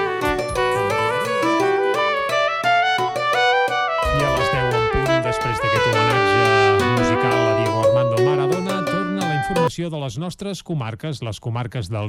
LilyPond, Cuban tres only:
\new Staff \with { instrumentName = "Cuban tres" } { \time 4/4 \key d \major \tempo 4 = 173 a'8 fis'8 d''8 b'4 d''4 b'8 | e'8 g'4 a'4 e''4 a'8~ | a'8 fis'8 d''8 b'4 d''4 b'8 | e'8 g'4 a'4 e''4 a'8 |
r8 a'8 d'8 d'4 g'4 b8 | b4 e'4 e'8 cis''4 fis'8~ | fis'8 a'8 d'8 d'4 g'4 b8 | }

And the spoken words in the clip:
cambiaría lo que tengo. I a les 10 en punt, després d'aquest homenatge musical a Diego Armando Maradona, torna la informació de les nostres comarques, les comarques del